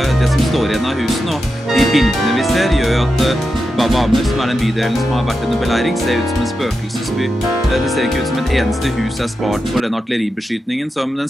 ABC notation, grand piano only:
X:1
M:4/4
L:1/8
Q:"Swing" 1/4=171
K:Bbm
V:1 name="Grand piano"
z8 | z8 | z8 | z8 |
[=G,B,DFc]4- [G,B,DFc] z3 | [A,B,CEF]4- [A,B,CEF] z3 | z4 z [^F,=A,C=D=E] z [=F,_A,C_D_E] |]